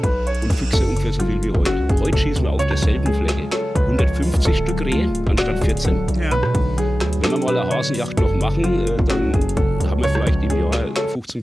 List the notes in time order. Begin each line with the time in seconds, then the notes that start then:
Already playing: reverse cymbal
0.03 B1 B4, kick, closed hi-hat
0.27 C#5, closed hi-hat
0.34 closed hi-hat
0.42 closed hi-hat
0.50 B1, kick, closed hi-hat
0.73 F#1 F#2 F#3 C#4 A4, kick, closed hi-hat, crash
0.96 C#3, closed hi-hat
1.19 F#3 F4, closed hi-hat
1.43 closed hi-hat
1.55 F#1, kick
1.65 C#4 F#4, finger snap, snare, closed hi-hat
1.78 C#2
1.89 F#1 F#2 G#4, kick, closed hi-hat
1.97 closed hi-hat
2.05 closed hi-hat
2.13 F#1 C#3 A4, kick, closed hi-hat
2.36 C#2, closed hi-hat
2.59 C#3 G#3 F4 C#5, closed hi-hat
2.71 cross-stick
2.82 C#2 F3, kick, closed hi-hat
3.06 G#3 G#4, closed hi-hat
3.28 finger snap, snare, closed hi-hat
3.52 A4 C#5, finger snap, snare, closed hi-hat
3.75 C#2 C#3 B4, kick, closed hi-hat
3.99 C#2 F3 C#5, kick, closed hi-hat
4.22 open hi-hat
4.34 C#2, kick
4.45 D1 D3 F#3 A3 A4, kick, closed hi-hat
4.68 F#3, closed hi-hat
4.92 D2 A3 F4, closed hi-hat
5.09 D1
5.15 closed hi-hat
5.27 D1, kick
5.38 F#4 D5, finger snap, snare, closed hi-hat
5.62 D1 D3 G#4, kick, closed hi-hat
5.69 closed hi-hat
5.77 closed hi-hat
5.85 D1 F#3 A4, kick, closed hi-hat
6.08 B1, closed hi-hat
6.31 B2 B3 B4 D5, closed hi-hat
6.43 B2, cross-stick
6.54 B1 D3, kick, closed hi-hat
6.78 F#3 G#4, closed hi-hat
7.00 D2, finger snap, cross-stick, snare, closed hi-hat
7.13 closed hi-hat
7.24 D4 A4, finger snap, snare, closed hi-hat
7.30 closed hi-hat
7.36 closed hi-hat
7.42 closed hi-hat
7.48 B2 B4, closed hi-hat
7.71 D3 C#5, closed hi-hat
7.94 closed hi-hat, open hi-hat
8.06 closed hi-hat
8.17 F#1 F#2 F#3 C#4 A4, kick, closed hi-hat
8.41 C#3, closed hi-hat
8.64 F#3 F4, closed hi-hat
8.87 closed hi-hat
8.99 F#1, kick
9.10 C#4 F#4, finger snap, snare, closed hi-hat
9.22 C#2
9.34 F#1 F#2 G#4, kick, closed hi-hat
9.41 closed hi-hat
9.49 closed hi-hat
9.57 F#1 C#3 A4, kick, closed hi-hat
9.80 C#2, closed hi-hat
10.03 C#3 G#3 F4 C#5, closed hi-hat
10.15 cross-stick
10.27 C#2 F3, kick, closed hi-hat
10.50 G#3 G#4, closed hi-hat
10.72 finger snap, snare, closed hi-hat
10.96 A4 C#5, finger snap, snare, closed hi-hat